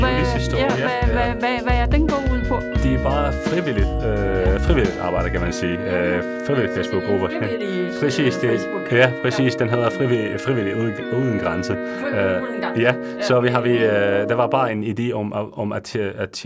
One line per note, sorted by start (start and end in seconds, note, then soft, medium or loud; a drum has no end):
0.00 0.58 B1 loud
0.00 0.40 B3 medium
0.00 0.41 F#4 medium
0.00 0.42 A#4 medium
0.00 1.64 A#4 loud
0.00 0.43 D#5 medium
0.00 closed hi-hat medium
0.19 closed hi-hat soft
0.33 closed hi-hat medium
0.48 0.92 B3 medium
0.48 0.93 F#4 medium
0.53 0.94 A#4 medium
0.53 0.95 D#5 medium
0.53 closed hi-hat soft
0.69 snare loud
0.87 closed hi-hat medium
0.99 1.32 F#1 medium
0.99 2.15 B3 medium
0.99 2.16 F#4 medium
0.99 kick loud
1.04 2.17 A#4 medium
1.04 2.18 C#5 medium
1.04 closed hi-hat medium
1.23 closed hi-hat soft
1.40 closed hi-hat medium
1.57 muted fingered electric bass stroke soft
1.57 closed hi-hat soft
1.69 2.00 A#1 medium
1.69 kick loud
1.69 closed hi-hat medium
1.91 kick medium
1.91 closed hi-hat soft
2.08 2.78 B4 loud
2.08 snare medium
2.26 kick medium
2.26 closed hi-hat soft
2.38 2.58 F#1 medium
2.38 2.68 B3 medium
2.38 2.69 F#4 medium
2.42 2.70 A#4 medium
2.42 2.71 D#5 medium
2.42 closed hi-hat medium
2.60 closed hi-hat soft
2.72 3.35 C#2 loud
2.72 3.60 C#4 loud
2.72 3.61 E4 medium
2.72 kick loud
2.76 3.62 A#4 medium
2.76 3.13 A#4 loud
2.76 3.63 D#5 loud
2.76 closed hi-hat medium
2.96 closed hi-hat soft
3.10 3.79 G#4 medium
3.10 closed hi-hat medium
3.31 closed hi-hat soft
3.46 snare loud
3.64 closed hi-hat medium
3.76 4.38 G#1 medium
3.76 4.91 C#4 medium
3.76 4.92 E4 medium
3.76 kick loud
3.80 4.93 A#4 medium
3.80 4.94 F#5 loud
3.80 closed hi-hat medium
3.99 closed hi-hat soft
4.14 4.78 F#4 loud
4.14 closed hi-hat medium
4.34 closed hi-hat soft
4.46 4.76 C#2 medium
4.46 kick medium
4.46 closed hi-hat medium
4.67 kick medium
4.67 closed hi-hat soft
4.83 5.53 E4 medium
4.83 snare loud
5.02 closed hi-hat soft
5.17 5.46 A#1 medium
5.17 closed hi-hat medium
5.36 closed hi-hat soft
5.46 5.91 B3 medium
5.46 5.92 F#4 medium
5.50 7.58 D#4 medium
5.50 5.93 A#4 medium
5.50 5.95 D#5 loud
6.00 6.44 B3 medium
6.00 6.45 F#4 medium
6.04 6.46 A#4 medium
6.04 6.47 D#5 medium
6.51 7.67 B3 medium
6.51 7.68 F#4 medium
6.55 7.69 A#4 medium
6.55 7.70 C#5 medium
7.59 8.30 F#4 medium
7.87 8.19 B3 medium
7.87 8.20 F#4 medium
7.92 8.21 A#4 medium
7.92 8.22 C#5 medium
8.25 9.12 C#4 medium
8.25 9.13 E4 medium
8.25 8.98 G#4 loud
8.29 9.14 A#4 medium
8.29 9.15 D#5 medium
8.96 9.57 A#4 loud
9.26 10.42 C#4 medium
9.26 10.43 E4 medium
9.30 10.44 A#4 medium
9.30 10.45 D#5 medium
9.58 9.66 A4 medium
9.65 10.36 A#4 loud
10.34 11.04 G#4 loud
10.99 11.44 B3 medium
10.99 11.45 F#4 medium
11.03 11.75 F#4 loud
11.03 11.46 A#4 medium
11.03 11.47 D#5 medium
11.52 11.95 B3 medium
11.52 11.96 F#4 medium
11.56 11.97 A#4 medium
11.56 11.98 D#5 medium
11.73 13.45 D#4 medium
12.01 13.18 B3 medium
12.01 13.19 F#4 medium
12.06 13.20 A#4 medium
12.06 13.21 C#5 medium
13.41 13.71 B3 medium
13.41 13.72 F#4 medium
13.45 13.73 A#4 medium
13.45 13.75 D#5 medium
13.74 14.62 C#4 loud
13.74 14.63 E4 medium
13.78 14.65 A#4 medium
13.78 14.66 D#5 loud